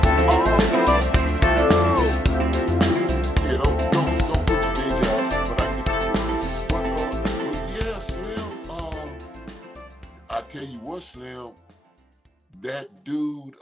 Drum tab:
HH |xxxx--xxxxxx--ox|x-xx-xxxx-xx--ox|x-xx-xxxxxxx--ox|xxxx--xxxxxx-xox|
SD |----o-------o---|----o-------o---|----o-------o---|----o-------o---|
BD |o-------o-o-----|o-------o-o---oo|o-------o-o-----|o-------o-o----o|

HH |xxxx-xxxx-xx--ox|xxxx--xxxxxx----|
SD |----o-------o---|----o-------oooo|
BD |o-------o-o-----|o-------o-o-----|